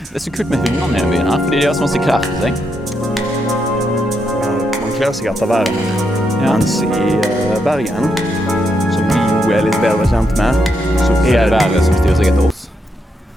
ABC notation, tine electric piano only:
X:1
M:4/4
L:1/16
Q:"Swing 16ths" 1/4=96
K:Ebm
V:1 name="Tine electric piano"
z3 [DFGB]3 [DFGB]4- [DFGB] [DFGB] [DFGB]4 | z3 [DFA=c]3 [DFAc]4- [DFAc] [DFAc] [DFAc]4 | z3 [CEGB]3 [CEGB]4- [CEGB] [CEGB] [CEGB]4 | z3 [D_FA=A]3 [DF_A=A]4 [DF_A=A]4 [DF_A=A] z |
z3 [DFGB]3 [DFGB]4- [DFGB] [DFGB] [DFGB]4 |]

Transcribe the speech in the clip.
Det er så kult med hundene i denne byen her, fordi de har så masse klær på seg. Ja, jeg mener, man kler seg etter været her. Ja. Mens i eh, Bergen, som vi jo er litt bedre kjent med, så, Så er det været som styrer seg etter oss.